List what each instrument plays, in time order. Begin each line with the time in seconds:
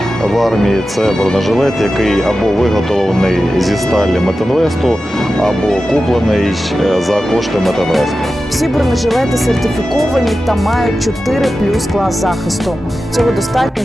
Already playing: double bass A#1, grand piano A#1 A#2 E3 A#3 C#4 F#4, string section A#3 E4 F#4
0.01 violin C#5
0.28 violin A#4
0.52 double bass B1, grand piano B1 B2 D3 A3 B3 F#4, string section B3 D4 A4, violin B4
0.89 violin C#5
1.02 double bass F#1, grand piano F#1 F#2 D3 A3 B3 F#4, string section B3 D4 A4
1.29 violin D5
1.54 violin E5
1.78 grand piano B1 B2 D3 A3 B3, double bass B1, string section B3 D4 A4
1.82 grand piano F#4
2.05 violin C#5
2.30 violin B4
2.56 double bass E2, grand piano E2 E3 G#3 B3 G#4, string section B3 E4 G#4, violin B4
2.83 violin D5
3.06 double bass B1, grand piano B1 B2 E3 G#3 B3 G#4, string section B3 E4 G#4, violin C#5
3.36 violin B4
3.63 violin E5
3.85 double bass E2, grand piano E2 E3 G#3 B3, string section B3 E4 G#4
3.89 grand piano G#4
4.15 violin C#5
4.39 double bass D2, violin B4
4.45 grand piano C#2
4.52 grand piano D2
4.58 grand piano D#2
4.64 grand piano E2 E3 B3 D4 A4, double bass E2, string section D4 E4 A4, violin C#5
5.15 grand piano B1 B2 E3 B3 D4, double bass B1, string section D4 E4 A4
5.19 grand piano A4
5.44 violin D5
5.69 violin E5
5.93 grand piano E2 E3 B3 D4 A4, double bass E2, string section D4 E4 A4, violin G#5
6.13 violin F#5
6.20 violin E5
6.45 violin C#5
6.70 grand piano D2 D3 F#3 B3 D4 A4, double bass D2, string section D4 F#4 B4, violin D5
7.20 grand piano A1 A2 F#3 B3 D4 A4, double bass A1, string section D4 F#4 B4
7.48 violin E5
7.74 violin F#5
7.96 grand piano D2 D3 F#3 B3 D4 A4, double bass D2, string section D4 F#4 B4, violin A5
8.23 violin D5
8.49 violin A4
8.73 grand piano E2 E3 B3 D4 G#4, double bass E2, string section D4 E4 G#4, violin B4
9.11 violin C#5
9.21 grand piano B1 B2 E3 B3 D4, double bass B1, string section D4 E4
9.25 string section G#4, grand piano G#4
9.49 violin D5
9.75 violin E5
9.98 grand piano E2 E3 B3 D4, double bass E2, string section D4 E4 G#4
10.02 grand piano G#4
10.26 violin B4
10.50 violin A4
10.76 double bass A1, grand piano A1 A2 E3 A3 C#4 A4, string section C#4 E4 A4
11.11 violin C#5
11.25 grand piano E1 E2 E3 A3 C#4 A4, double bass E1, string section C#4 E4 A4
11.47 violin B4
11.81 violin A4
12.04 double bass A1, grand piano A1 A2 E3 A3 C#4 A4, string section C#4 E4 A4
12.82 grand piano A1 A2 E3 A3 C4 A4, double bass A1, string section C4 E4 A4
13.09 violin A4, bandoneon A4 C5
13.14 bandoneon E4
13.60 double bass E1, grand piano E1 E2 E3 A3 C4, string section C4 E4 A4, violin B4, bandoneon D5
13.64 grand piano A4